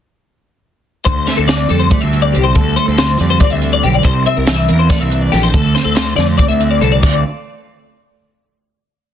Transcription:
1.05 D2 C5, kick, closed hi-hat
1.27 A3 E5, snare, closed hi-hat
1.37 D2 C4 A4
1.46 D3 D5, snare, closed hi-hat
1.69 F2 G3 A4, closed hi-hat
1.79 C5
1.90 A3 D5, kick, closed hi-hat
2.01 D2 C4 E5
2.13 D3, closed hi-hat
2.22 D5
2.33 C2 C4 G4, closed hi-hat
2.44 C5
2.55 D2 A4, kick, closed hi-hat
2.76 A3 C5, closed hi-hat
2.87 D2 C4 A4
2.98 D3 C5, snare, closed hi-hat
3.18 F2 D5, closed hi-hat
3.23 G3
3.30 C5
3.40 D5, kick, closed hi-hat
3.44 C4
3.50 D2 E5
3.62 D3, closed hi-hat
3.73 D5
3.83 B1 C4 G4, closed hi-hat
3.95 D5
4.03 C2 C3 C5, kick, closed hi-hat
4.26 C4 E5, closed hi-hat
4.37 C2 A#4
4.47 E3 E5, snare, closed hi-hat
4.69 E2 A#3 A#4, closed hi-hat
4.79 C5
4.89 A3 D5, kick, snare, closed hi-hat
5.00 C2 C4 E5
5.11 E3, closed hi-hat
5.21 D5
5.32 A#1 A3 G4, snare, closed hi-hat
5.43 C4 C5
5.54 D2 A4, kick, closed hi-hat
5.75 C4 C5, snare, closed hi-hat
5.85 D2 A4
5.95 D3 C5, snare, closed hi-hat
6.16 F2 A3 D5, snare, closed hi-hat
6.27 C5
6.38 C4 D5, kick, closed hi-hat
6.48 D2 E5
6.60 D3, closed hi-hat
6.71 D5
6.81 C2 C4 A4, closed hi-hat
6.92 D5
7.03 D2 D3 A3 C4 F4 D5, kick, crash

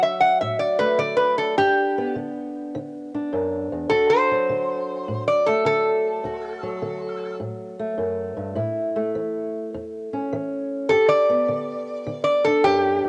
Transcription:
Already playing: D3 F#3 F#4
0.03 E5
0.20 F#5
0.41 A2 E5
0.59 D5
0.79 A3 B4
0.98 D3 D5
1.17 B4
1.38 A4
1.58 G2 D4 G4
1.98 B3
2.15 D3
2.75 D3
3.14 D4
3.33 F#2
3.72 E2
3.90 D2 F#4 A4
4.10 C5
4.31 F#3
4.49 D3
5.08 A2
5.28 D5
5.46 A3 A4
5.65 D3 A4
6.24 D2 F#4
6.63 F#3
6.82 D3
7.40 A2
7.79 A3
7.98 F#2
8.37 G2
8.55 A2 E4
8.96 A3
9.15 E3
9.74 E2
10.13 C#4
10.33 E3
10.89 G2 G4 A4
11.09 D5
11.29 B3
11.48 D3
12.07 D3
12.24 D5
12.44 D4 A4
12.64 F#2 G4
13.04 E2

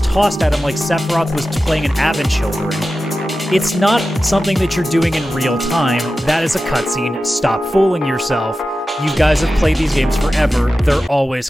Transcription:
Already playing: F1 D#3 G#3 D#4 F4 G4
0.12 shaker
0.23 G#3 D#4 F4 G4, shaker
0.40 kick, closed hi-hat, shaker
0.52 snare, closed hi-hat, shaker
0.70 G#3 D#4 F4 G4, shaker
0.81 G#3 D#4 F4 G4, shaker
0.98 cross-stick, closed hi-hat, shaker
1.09 F1, closed hi-hat, shaker
1.27 D#1, shaker
1.38 closed hi-hat, shaker
1.55 kick, closed hi-hat, shaker
1.66 snare, closed hi-hat, shaker
1.85 G#1, kick, shaker
1.95 G#3 D#4 F4 G4, closed hi-hat, shaker
2.13 closed hi-hat, shaker
2.24 F1 G#3 D#4 F4 G4, kick, closed hi-hat, shaker
2.42 shaker
2.53 F1 G#3 D#4 F4 G4, shaker
2.71 C2, closed hi-hat, shaker
2.81 snare, closed hi-hat, shaker
2.99 G#3 D#4 F4 G4, shaker
3.11 G#3 D#4 F4 G4, shaker
3.29 A#1, closed hi-hat, shaker
3.40 closed hi-hat, shaker
3.59 shaker
3.69 D#1, closed hi-hat, shaker
3.87 F1, closed hi-hat, shaker
3.97 snare, closed hi-hat, shaker
4.15 kick, shaker
4.26 G#3 D#4 F4 G4, closed hi-hat, shaker
4.44 closed hi-hat, shaker
4.55 A#1 D3 A#3 D4 F4 G#4, kick, closed hi-hat, shaker
4.74 shaker
4.84 A#3 D4 F4 G#4, shaker
5.02 kick, closed hi-hat, shaker
5.12 snare, closed hi-hat, shaker
5.31 A#3 D4 F4 G#4, shaker
5.41 A#3 D4 F4 G#4, shaker
5.59 cross-stick, closed hi-hat, shaker
5.70 A#1 A#3 D4 F4 G#4, closed hi-hat, shaker
5.88 G#1, shaker
5.99 A#3 D4 F4 G#4, closed hi-hat, shaker
6.17 kick, closed hi-hat, shaker
6.28 snare, closed hi-hat, shaker
6.46 D2 A#3 D4 F4 G#4, kick, shaker
6.57 A#3 D4 F4 G#4, closed hi-hat, shaker
6.75 closed hi-hat, shaker
6.86 A#3 D4 F4 G#4
7.15 A#3 D4 F4 G#4
7.44 A#3 D4 F4 G#4
7.73 A#3 D4 F4 G#4
8.01 A#3 D4 F4 G#4
8.30 A#3 D4 F4 G#4
8.59 A#3 D4 F4 G#4
8.87 A#3 D4 F4 G#4, snare
9.06 snare
9.17 F1 G#3 D#4 F4 G4, kick, closed hi-hat, crash
9.35 closed hi-hat
9.46 G#3 D#4 F4 G4
9.64 kick, closed hi-hat
9.75 D#1, snare, closed hi-hat
9.91 G#3 D#4 F4 G4, closed hi-hat
10.03 G#3 D#4 F4 G4
10.21 cross-stick, closed hi-hat
10.32 G#1, closed hi-hat
10.51 A#1, closed hi-hat
10.79 F2, kick
10.90 snare, closed hi-hat

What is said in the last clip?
tossed at him like Sephiroth was playing an Advent Children." It's not something that you're doing in real time. That is a cutscene. Stop fooling yourself. You guys have played these games forever. They're always